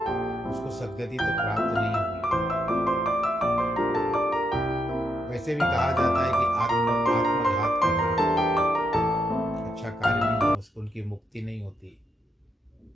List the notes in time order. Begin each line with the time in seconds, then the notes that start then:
0.06 A#1 G4 G5
0.45 G3 C4 E4
1.19 A1 G5 G6
1.38 F5 F6
1.57 A3 C4 F4 E5 E6
1.75 F5 F6
1.94 E5 E6
2.24 D6
2.31 A1 C5 C6
2.50 E5 E6
2.68 A3 C4 F4 D5 D6
2.87 C5 C6
3.06 D5 D6
3.23 E5 E6
3.41 A#1 D5 D6
3.58 C5 C6
3.76 G3 D4 F4 A#4 A#5
3.95 A4 A5
4.14 D5 D6
4.32 A#4 A#5
4.52 C2 G4 G5
4.88 A#3 C4 E4
5.60 F2 F5 F6
5.78 E5 E6
5.97 A3 C4 F4 D5 D6
6.15 E5 E6
6.33 D5 D6
6.60 C6
6.69 A#2 A#4 A#5
6.87 D5 D6
7.06 A#3 D4 F4 C5 C6
7.25 A#4 A#5
7.45 C5 C6
7.63 D5 D6
7.82 E2 C5 C6
7.99 A#4 A#5
8.18 G3 D4 E4 A4 A5
8.37 G4 G5
8.57 D5 D6
8.75 A#4 A#5
8.93 A1 A4 A5
9.30 A3 C4 E4
10.04 A#1 F5 F6
10.21 E5 E6
10.41 D3 A#3 D4 D5 D6